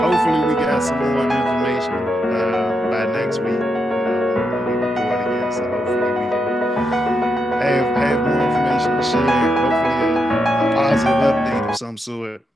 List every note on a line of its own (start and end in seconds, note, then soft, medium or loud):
0.00 0.67 D#2 medium
0.00 0.43 B3 medium
0.00 0.43 A4 medium
0.00 0.27 B4 medium
0.00 0.28 F#5 medium
0.12 0.36 A5 loud
0.27 0.41 B4 medium
0.27 0.41 F#5 medium
0.43 0.66 B3 medium
0.43 0.66 A4 medium
0.57 0.70 B4 medium
0.57 0.70 F#5 medium
0.71 1.88 E2 medium
0.71 0.84 B4 medium
0.85 0.99 B4 soft
0.85 0.99 E5 medium
1.00 1.25 B3 medium
1.00 1.24 G#4 medium
1.15 1.29 B4 medium
1.15 1.29 E5 medium
1.30 1.55 G#5 medium
1.45 1.59 B4 medium
1.45 1.60 E5 medium
1.60 1.85 B3 soft
1.60 1.85 G#4 medium
1.76 1.90 B4 soft
1.76 1.90 E5 medium
1.91 3.11 F#2 medium
1.91 2.05 A#4 soft
2.06 2.21 A#4 medium
2.06 2.21 C#5 medium
2.23 2.47 A#3 medium
2.23 2.47 F#4 medium
2.38 2.52 A#4 soft
2.38 2.52 C#5 medium
2.53 2.78 F#5 medium
2.69 2.83 A#4 soft
2.69 2.83 C#5 medium
2.84 3.09 A#3 soft
2.84 3.09 F#4 medium
2.99 3.13 A#4 soft
2.99 3.14 C#5 medium
3.14 3.39 C#3 soft
3.14 3.28 A#4 medium
3.29 3.44 A#4 soft
3.29 3.44 C#5 soft
3.45 3.70 A#3 medium
3.45 3.70 F#4 medium
3.61 3.74 A#4 soft
3.61 3.74 C#5 medium
3.75 4.00 F#5 medium
3.90 4.05 A#4 medium
3.90 4.05 C#5 medium
4.06 4.30 A#3 soft
4.06 4.30 F#4 medium
4.21 4.35 A#4 soft
4.21 4.35 C#5 soft
4.36 5.52 B1 medium
4.36 4.50 B4 medium
4.52 4.65 B4 soft
4.52 4.66 D#5 medium
4.66 4.91 B3 medium
4.66 4.90 F#4 medium
4.82 4.95 B4 medium
4.82 4.95 D#5 medium
4.96 5.20 F#5 medium
5.11 5.24 B4 soft
5.11 5.24 D#5 medium
5.26 5.50 B3 medium
5.26 5.50 F#4 medium
5.41 5.55 B4 medium
5.41 5.55 D#5 medium
5.56 5.80 F#2 soft
5.56 5.70 B4 medium
5.72 5.85 B4 soft
5.72 5.85 D#5 soft
5.86 6.10 B3 medium
5.86 6.10 F#4 medium
6.01 6.15 B4 medium
6.01 6.15 D#5 medium
6.16 6.40 F#5 medium
6.31 6.45 B4 medium
6.31 6.45 D#5 medium
6.46 6.70 B3 medium
6.46 6.70 F#4 medium
6.61 6.74 B4 medium
6.61 6.75 D#5 medium
6.76 7.92 D#2 medium
6.76 6.90 B4 medium
6.91 7.05 B4 medium
6.91 7.05 F#5 medium
7.06 7.30 B3 medium
7.06 7.30 F#4 medium
7.22 7.35 B4 medium
7.22 7.35 F#5 medium
7.37 7.50 F#5 medium
7.51 7.65 B4 medium
7.51 7.65 F#5 medium
7.66 7.90 B3 medium
7.66 7.90 F#4 medium
7.81 7.94 B4 medium
7.81 7.94 F#5 medium
7.95 9.09 D#2 medium
7.95 8.09 B4 medium
8.10 8.34 B3 medium
8.10 8.24 B4 medium
8.10 8.24 F#5 medium
8.25 8.49 D#3 medium
8.25 8.49 F#4 medium
8.40 8.53 B4 medium
8.40 8.53 F#5 medium
8.55 8.69 F#5 medium
8.70 8.83 B4 medium
8.70 8.83 F#5 medium
8.84 9.07 B3 medium
8.84 9.07 F#4 medium
8.99 9.12 B4 medium
8.99 9.12 F#5 medium
9.13 10.27 E2 medium
9.13 9.26 B4 medium
9.27 9.41 B4 medium
9.27 9.41 G#5 loud
9.41 9.65 B3 medium
9.41 9.65 E4 medium
9.56 9.69 B4 medium
9.56 9.70 G#5 medium
9.70 9.94 E5 medium
9.84 9.98 B4 medium
9.84 9.98 G#5 medium
10.01 10.24 B3 medium
10.01 10.24 E4 medium
10.16 10.29 B4 medium
10.16 10.29 G#5 medium
10.30 10.89 A#1 medium
10.30 10.44 C#5 medium
10.45 10.59 C#5 medium
10.45 10.59 G#5 medium
10.60 10.84 C#4 medium
10.60 10.84 E4 medium
10.75 10.89 C#5 medium
10.75 10.89 G#5 medium
10.91 11.51 D#2 medium
10.91 11.04 C#5 medium
11.06 11.20 C#5 medium
11.06 11.20 G5 medium
11.21 11.46 C#4 medium
11.21 11.46 D#4 medium
11.37 11.51 C#5 medium
11.37 11.51 G5 medium
11.52 11.78 G#2 medium
11.52 11.67 B4 medium
11.68 11.78 B4 soft
11.68 11.78 G#5 medium